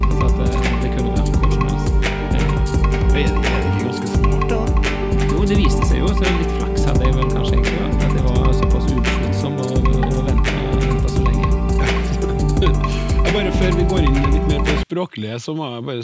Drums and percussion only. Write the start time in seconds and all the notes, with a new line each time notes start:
0.03 low woodblock
0.11 closed hi-hat
0.21 kick, low woodblock
0.28 closed hi-hat
0.46 kick, closed hi-hat, shaker
0.52 low woodblock, shaker
0.58 low woodblock, shaker
0.61 clap, closed hi-hat, low woodblock
0.73 low woodblock
0.81 shaker
0.99 closed hi-hat
1.16 closed hi-hat, shaker
1.26 shaker
1.34 kick, closed hi-hat
1.43 low woodblock
1.51 closed hi-hat
1.61 low woodblock
1.69 closed hi-hat
1.86 kick, closed hi-hat, shaker
2.04 clap, closed hi-hat
2.31 shaker
2.39 clap, closed hi-hat
2.49 low woodblock, shaker
2.57 kick, closed hi-hat
2.67 shaker
2.69 shaker
2.72 kick, closed hi-hat, shaker
2.74 shaker
2.78 shaker
2.80 low woodblock, shaker
2.92 clap, closed hi-hat
3.01 kick
3.10 closed hi-hat
3.27 kick, closed hi-hat, shaker
3.36 low woodblock
3.45 clap, closed hi-hat
3.54 low woodblock
3.62 shaker
3.79 closed hi-hat
3.97 shaker
4.02 closed hi-hat
4.06 shaker
4.14 kick, closed hi-hat
4.24 low woodblock
4.32 closed hi-hat
4.41 low woodblock
4.49 closed hi-hat
4.67 kick, closed hi-hat, shaker
4.77 low woodblock
4.85 clap, closed hi-hat
5.12 shaker
5.20 clap, closed hi-hat
5.29 low woodblock, shaker
5.37 kick, closed hi-hat
5.47 shaker
5.55 kick, closed hi-hat
5.65 low woodblock
5.72 closed hi-hat
5.82 kick, low woodblock
5.90 closed hi-hat
6.08 kick, closed hi-hat, shaker
6.17 low woodblock
6.25 clap, closed hi-hat
6.35 low woodblock
6.43 shaker
6.60 closed hi-hat
6.78 closed hi-hat, shaker
6.87 shaker
6.95 kick, closed hi-hat
7.05 low woodblock
7.13 closed hi-hat
7.22 low woodblock
7.30 closed hi-hat
7.48 kick, shaker
7.57 low woodblock
7.65 clap, closed hi-hat
7.92 shaker
8.00 clap, closed hi-hat
8.10 low woodblock, shaker
8.18 kick, closed hi-hat
8.27 shaker
8.35 kick, closed hi-hat
8.45 low woodblock
8.53 closed hi-hat
8.63 kick, low woodblock
8.70 closed hi-hat
8.88 kick, closed hi-hat, shaker
8.98 low woodblock
9.06 clap, closed hi-hat
9.15 low woodblock
9.23 shaker
9.41 closed hi-hat
9.58 closed hi-hat
9.63 shaker
9.68 shaker
9.76 kick, closed hi-hat
9.85 low woodblock
9.93 closed hi-hat
10.03 low woodblock
10.11 closed hi-hat
10.14 closed hi-hat
10.17 closed hi-hat
10.28 kick, closed hi-hat, shaker
10.38 low woodblock
10.46 clap, closed hi-hat
10.73 shaker
10.81 clap, closed hi-hat
10.91 low woodblock, shaker
10.99 kick, closed hi-hat
11.08 shaker
11.16 kick, closed hi-hat
11.26 low woodblock
11.34 closed hi-hat
11.43 kick, low woodblock
11.51 closed hi-hat
11.69 kick, closed hi-hat, shaker
11.72 shaker
11.75 low woodblock, shaker
11.87 clap, closed hi-hat
11.96 low woodblock
12.04 shaker
12.22 closed hi-hat
12.39 closed hi-hat, shaker
12.49 shaker
12.57 kick, closed hi-hat
12.66 low woodblock
12.74 closed hi-hat
12.84 low woodblock
12.92 closed hi-hat
13.09 kick, closed hi-hat, shaker
13.19 low woodblock
13.27 clap, closed hi-hat
13.54 shaker
13.62 clap, closed hi-hat
13.72 low woodblock, shaker
13.80 kick, closed hi-hat
13.89 shaker
13.97 kick, closed hi-hat
14.07 low woodblock
14.15 clap, closed hi-hat
14.24 kick, low woodblock
14.32 closed hi-hat
14.50 kick, closed hi-hat, shaker
14.59 low woodblock
14.67 clap, closed hi-hat
14.77 low woodblock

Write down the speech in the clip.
Altså at det, det kunne vært hvor som helst. Det, Ja, er, det, er det ikke ganske smart, det, da? jo, det viste seg jo, så litt flaks hadde jeg vel kanskje egentlig, da. At jeg var såpass ubesluttsom og, og venta, venta så lenge. Ja. jeg bare Før vi går inn litt mer på det språklige, så må jeg bare